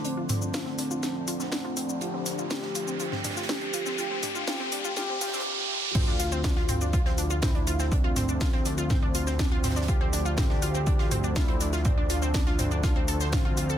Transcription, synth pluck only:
X:1
M:4/4
L:1/16
Q:1/4=122
K:Dm
V:1 name="Synth pluck"
D F C D F C D F C D F C D F C D | F C D F C D F C F C D F C D F C | F C D F F C D F F C F C z4 | [Cc] [Dd] [Ff] [Cc] [Dd] [Ff] [Cc] [Dd] [Ff] [Cc] [Dd] [Ff] [Cc] [Dd] [Ff] [Cc] |
[Dd] [Ff] [Cc] [Dd] [Ff] [Cc] [Dd] [Ff] [Cc] [Dd] [Ff] [Cc] [Dd] [Ff] [Cc] [Dd] | [Ff] [Cc] [Dd] [Ff] [Cc] [Dd] [Ff] [Cc] [Dd] [Ff] [Cc] [Dd] [Ff] [Cc] [Dd] [Ff] | [Cc] [Dd] [Ff] [Cc] [Dd] [Ff] [Cc] [Dd] [Ff] [Cc] [Aa] [cc'] [Ff] [Ff] [Ff] [Aa] |]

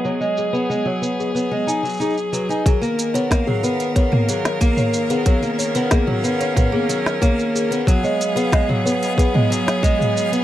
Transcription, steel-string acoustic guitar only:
X:1
M:4/4
L:1/16
Q:1/4=92
K:Blyd
V:1 name="Steel-string acoustic guitar"
F, G,2 B, G, F, B,2 B, G, D F, D z F, D | F, A,2 B, A, F, B,2 B, A, F,2 A,3 B, | F, A,2 B, A, F, B,2 B, A, F,2 A,3 B, | F, G,2 B, G, F, B,2 B, G, F,2 G,3 B, |]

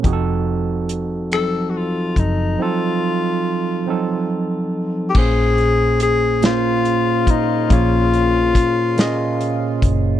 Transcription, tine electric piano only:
X:1
M:6/8
L:1/8
Q:3/8=47
K:Bbm
V:1 name="Tine electric piano"
[F,CEGA=A]3 [F,G,CEA]3 | [F,G,CE=A]3 [F,G,CEA]3 | [B,,B,DAc]3 [B,,B,DAc]3 | [B,,B,DAd]3 [B,,B,DAe]3 |]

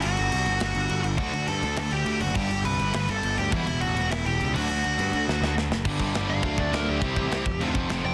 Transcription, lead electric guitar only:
X:1
M:4/4
L:1/8
Q:1/4=206
K:G
V:1 name="Lead electric guitar"
[Ff]6- [Ff] z | [Ff]2 [Aa]2 [Aa] [Gg]2 [Ff] | [Gg]2 [Bb]2 [Bb] [Aa]2 [Gg] | [Ee]2 [Ff]2 [Ee] [Gg]2 [Ff]- |
[Ff]6 z2 | z3 =f2 d _B G- | G4- G z2 g |]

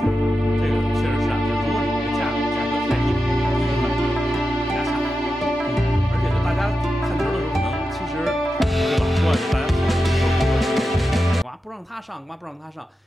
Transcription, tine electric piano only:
X:1
M:4/4
L:1/8
Q:1/4=84
K:Bblyd
V:1 name="Tine electric piano"
[B,DFA]8 | [CDFG]8- | [CDFG]8 | [CGAe]4- [CGAe] [CGAe]3 |]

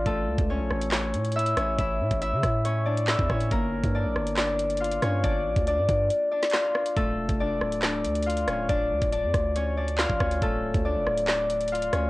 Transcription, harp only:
X:1
M:4/4
L:1/8
Q:1/4=139
K:Dm
V:1 name="Harp"
[A,A]2 [^C^c]2 [Cc]2 [Ee] [Cc] | [Ee]2 [Ee]2 [^C^c] [Dd] [Ee] [Cc] | [B,B]2 [Dd]2 [Dd]2 [Ff] [^C^c] | [Dd]2 [Dd]2 z [Dd] [Ff]2 |
[A,A]2 [Dd]2 [Dd]2 [Ff] [^C^c] | [Dd]2 [Dd]2 [^C^c] [Dd] [Ff] [Cc] | [A,A]2 [Dd]2 [Dd]2 [Ff] [^C^c] |]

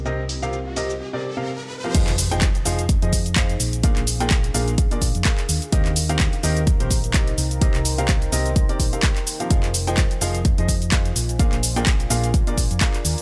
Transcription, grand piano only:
X:1
M:4/4
L:1/16
Q:"Swing 16ths" 1/4=127
K:Fdor
V:1 name="Grand piano"
[C,CGBe] z2 [C,CGBf] z2 [C,CGBe] z2 [C,CGBd] z [C,CGBf] z3 [F,CGBf] | [F,EAcf] z2 [F,EAcg] z2 [F,EAcf] z2 [F,EAce] z2 [EAcf] z3 | [B,,DABf] z2 [B,,DABg] z2 [B,,DABf] z2 [B,,DABd] z2 [DABf] z3 | [E,CGBe] z2 [E,CGBf] z2 [E,CGBe] z2 [E,CGBc] z2 [C,CGBe] z3 |
[C,CGBe] z2 [C,CGBf] z2 [C,CGBe] z2 [C,CGBd] z [C,CGBf] z3 [F,CGBf] | [F,EAcf] z2 [F,EAcg] z2 [F,EAcf] z2 [F,EAce] z2 [EAcf] z3 | [B,,DABf] z2 [B,,DABg] z2 [B,,DABf] z2 [B,,DABd] z2 [DABf] z3 |]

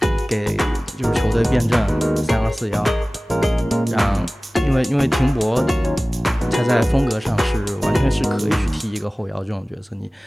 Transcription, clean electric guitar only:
X:1
M:4/4
L:1/16
Q:"Swing 16ths" 1/4=106
K:G#dor
V:1 name="Clean electric guitar"
[FGB]2 z2 [FGB] z3 [FGB] z6 z | [GAc]2 z2 [GAd] z3 [GAd] z6 z | [EFc]2 z2 [EFG] z3 [EFc] z4 z [FGB]2- | [FGB]2 z2 [FGB] z3 [FGB] z6 z |]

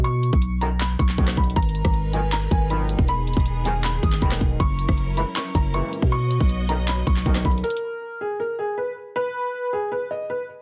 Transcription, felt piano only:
X:1
M:4/4
L:1/8
Q:1/4=158
K:B
V:1 name="Felt piano"
c'3 a b c'2 b | a3 g a g b z | b3 g b d' b z | c'3 b c' a c' z |
c'3 a b c'2 b | A3 G A G B z | B3 G B d B z |]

